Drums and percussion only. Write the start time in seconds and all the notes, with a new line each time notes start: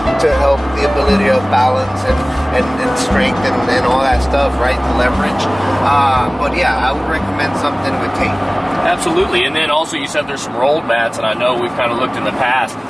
0.05 kick, cross-stick, snare
0.31 snare
0.56 snare
0.82 kick, snare
1.07 kick, cross-stick, snare
1.32 snare
1.59 snare
1.84 kick, snare
2.09 kick, cross-stick, snare
2.35 snare
2.60 cross-stick, snare
2.85 kick, snare
3.10 kick, snare
3.35 cross-stick, snare
3.61 snare
3.87 kick, snare
4.12 kick, cross-stick, snare
4.38 snare
4.63 snare
4.88 kick, snare
5.13 kick, cross-stick, snare
5.39 snare
5.64 snare
5.90 kick, snare
6.15 kick, cross-stick, snare
6.41 snare
6.66 cross-stick, snare
6.92 kick, snare
7.17 kick, snare
7.43 cross-stick, snare
7.68 snare
7.93 kick, snare
8.18 kick, cross-stick, snare
8.44 snare
8.69 snare
8.94 kick, snare
9.19 kick, cross-stick, snare
9.45 snare
9.71 snare
9.96 kick, snare
10.22 kick, cross-stick, snare
10.47 snare
10.73 cross-stick, snare
10.98 kick, snare
11.23 kick, snare
11.49 cross-stick, snare
11.75 kick
11.92 kick
12.09 kick